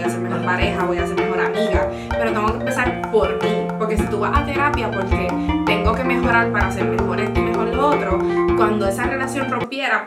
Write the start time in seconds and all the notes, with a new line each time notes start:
Already playing: G4 G5
0.05 A#2
0.43 G5
0.61 F3, calabash thump, calabash click
0.71 G4, calabash click
0.80 F4, calabash click
0.98 G4 D5, calabash thump
1.17 F3 A4, calabash click
1.37 A4, calabash click
1.46 calabash click
1.54 G4 D#5
1.67 D#5
1.73 A#2 D5, calabash thump
1.83 calabash click
2.11 D5 G5, calabash thump, calabash click
2.29 A#2
2.39 calabash click
2.48 calabash thump, calabash click
2.60 D5
2.67 C5 G5
2.77 calabash click
2.85 F3, calabash thump, calabash click
2.95 calabash click
3.04 calabash click
3.22 A4 D5, calabash thump
3.41 F3 A4, calabash click
3.60 calabash click
3.69 calabash click
3.97 A#2, calabash thump
4.07 calabash click
4.36 G5, calabash thump, calabash click
4.55 A#2
4.64 calabash click
4.74 calabash thump, calabash click
4.92 G5
5.02 calabash click
5.11 F3, calabash thump, calabash click
5.20 calabash click
5.29 D4, calabash click
5.48 D#4 D5, calabash thump
5.67 F3 A4, calabash click
5.85 calabash thump, calabash click
5.94 calabash click
6.04 F4 G4
6.23 A#2 C5, calabash thump
6.32 calabash click
6.42 A#4
6.61 G5, calabash thump, calabash click
6.80 A#2 A4
6.89 calabash click
6.99 G4, calabash thump, calabash click
7.17 G4 G5
7.27 calabash click
7.35 F3 F4, calabash thump
7.45 calabash click
7.54 G4, calabash click
7.73 A4 D5, calabash thump, calabash click
7.83 calabash click
7.92 F3 G4 A4, calabash click
8.11 F4, calabash thump
8.20 F4, calabash click
8.29 G4
8.37 F4, calabash click
8.48 A#2 F4, calabash thump, calabash click
8.58 calabash click
8.66 calabash thump
8.86 calabash thump
9.04 A#2, calabash thump
9.23 calabash click
9.41 G5, calabash click
9.60 F3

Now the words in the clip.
a ser mejor Ajá. pareja, voy a ser mejor amiga, pero tengo que empezar por mí, porque si tú vas a terapia porque tengo que mejorar para ser mejor esto y mejor lo otro, cuando esa relación rompiera